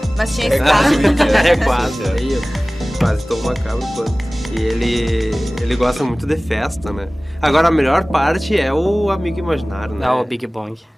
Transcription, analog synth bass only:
X:1
M:4/4
L:1/16
Q:"Swing 16ths" 1/4=119
K:Dm
V:1 name="Analog synth bass" clef=bass
A,,, z A,,, A,,,4 A,,, z2 A,,,4- A,,, z | A,,, z A,,, A,,,4 A,,, z A,,,4- A,,, z2 | A,,, z A,,, A,,,4 A,,, z6 E,,, z | D,,16- |
D,,16 |]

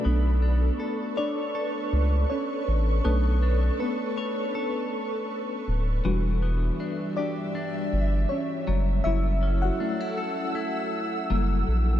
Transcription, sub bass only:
X:1
M:4/4
L:1/8
Q:"Swing 16ths" 1/4=80
K:Bm
V:1 name="Sub bass" clef=bass
B,,,2 z3 C,, z A,,, | B,,,2 z4 z D,,, | E,,,2 z3 G,,, z F,,, | F,,,2 z4 F,,, ^A,,, |]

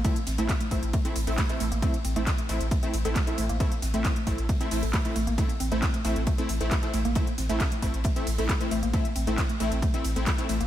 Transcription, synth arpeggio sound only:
X:1
M:4/4
L:1/16
Q:1/4=135
K:Am
V:1 name="Synth arpeggio sound"
A, z C A, z A, A, z A, C z A A, z A, _B, | A, z C A, z A, A, z A, C z A A, z A, _B, | A, z C A, z A, A, z A, C z A A, z A, _B, | A, z C A, z A, A, z A, C z A A, z A, _B, |
A, z C A, z A, A, z A, C z A A, z A, _B, | A, z C A, z A, A, z A, C z A A, z A, _B, |]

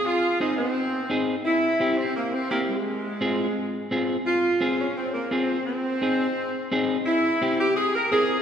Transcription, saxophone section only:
X:1
M:4/4
L:1/8
Q:1/4=171
K:Fm
V:1 name="Saxophone section"
F2 E C4 z | =E3 C B, C B, A,- | A,6 z2 | F3 D C B, C2 |
C6- C z | =E3 G A B A2 |]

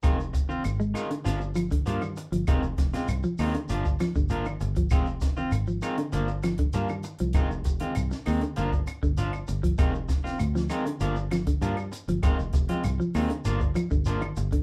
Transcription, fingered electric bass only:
X:1
M:4/4
L:1/16
Q:1/4=98
K:Fdor
V:1 name="Fingered electric bass" clef=bass
F,,,4 A,,,2 z2 G,,,4 G,,2 z G,,, | F,,, F,,, F,,, z C,, z E,, z G,,,2 z G,,,3 G,,,2 | F,,,4 A,,,2 z2 G,,,4 G,,2 z C,, | F,,, F,,, F,,, z C,, z E,, z G,,,2 z G,,,3 G,,,2 |
F,,,4 D,,2 z2 G,,,4 G,,2 z G,,, | F,,, F,,, F,,, z C,, z E,, z G,,,2 z G,,,3 G,,,2 |]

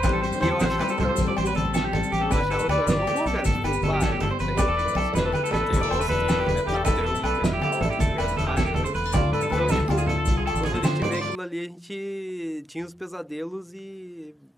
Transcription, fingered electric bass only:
X:1
M:12/8
L:1/16
Q:3/8=105
K:Ephr
V:1 name="Fingered electric bass" clef=bass
A,,, A,,,2 z E,, z A,,,2 z2 C,, z A,,, z A,,,2 A,,,4 A,,, z A,,,2 | G,,, G,,,2 z D,, z G,,,2 z2 B,,, z G,,, z G,,,2 G,,,4 G,,, z G,,,2 | E,,, E,,,2 z B,,, z E,,,2 z2 A,,, z E,,, z E,,,2 E,,,4 E,,, z E,,,2 | E,,, E,,,2 z B,,, z E,,,2 z2 A,,, z E,,, z E,,,2 E,,,4 E,,, z E,,,2 |
[K:Ddor] D,,2 ^G,,2 D,,2 C,, D,, D,,4 C,,3 A,,,2 C, D,2 G,,4 |]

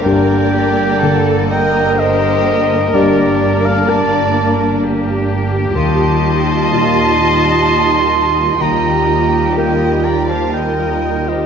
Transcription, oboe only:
X:1
M:3/4
L:1/16
Q:1/4=63
K:Gm
V:1 name="Oboe"
g6 g2 e4 | d3 f a4 z4 | c'12 | b4 g2 b a g3 e |]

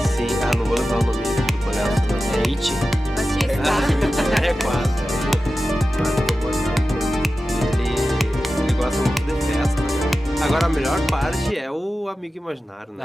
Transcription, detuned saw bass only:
X:1
M:4/4
L:1/16
Q:1/4=125
K:Gm
V:1 name="Detuned saw bass" clef=bass
z G,,, G,,, G,,, z G,,, G,,, G,,, z G,,, G,,, G,,, z G,,, G,,, G,,, | z G,,, G,,, G,,, z G,,, G,,, G,,, z G,,, G,,, G,,, z G,, G,,, G,,, | z F,,, F,,, F,,, z F,,, F,,, F,,, z F,,, F,,, F,,, z F,,, F,,, F,,, | z F,,, F,,, F,,, z F,,, F,,, F,,, z F,,, F,,, F,,, z F,,, F,,, F,,, |
z C,, C,, C,, z C,, C,, C,, z C,, C,, C,, z C,, C,, C,, | z C,, C,, C,, z C,, C,, C,, z C,, C,, C,, z C,, C,, C,, |]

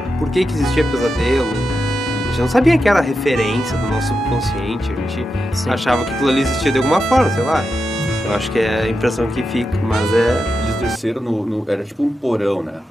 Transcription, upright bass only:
X:1
M:4/4
L:1/8
Q:"Swing" 1/4=110
K:A
V:1 name="Upright bass" clef=bass
E,,, G,,, B,,, D,, C,, B,,, G,,, A,,, | E,,, B,,, D,, C,, A,,, E,,, G,,, B,,, | A,,, C,, E,, =G,, F,, E,, C,, D,, | A,,, E,, =G,, F,, D,, A,,, C,, E,, |
A,,, C,, E,, =G,, F,, E,, C,, D,, |]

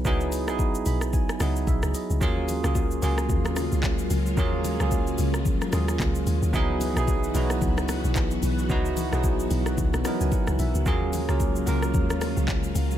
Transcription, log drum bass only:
X:1
M:4/4
L:1/16
Q:"Swing 16ths" 1/4=111
K:Dbdor
V:1 name="Log drum bass" clef=bass
D,,3 C,,3 C,,3 z D,,2 C,, D,, z D,, | E,,3 D,,3 D,,2 E,,3 D,,3 D,,2 | E,,3 D,,3 D,,3 z E,,2 D,,2 E,, E,, | D,,3 C,,3 C,,2 D,,3 C,,3 C,,2 |
D,,3 C,,3 C,,2 D,, C,, z D,, z D,, C,, D,, | E,,3 D,,3 D,,2 E,,3 D,,3 D,,2 |]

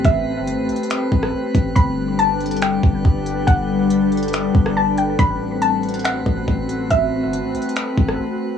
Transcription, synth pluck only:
X:1
M:4/4
L:1/8
Q:1/4=140
K:Ador
V:1 name="Synth pluck"
e2 z6 | b2 a2 g4 | f2 z4 a g | b2 a2 f4 |
e2 z6 |]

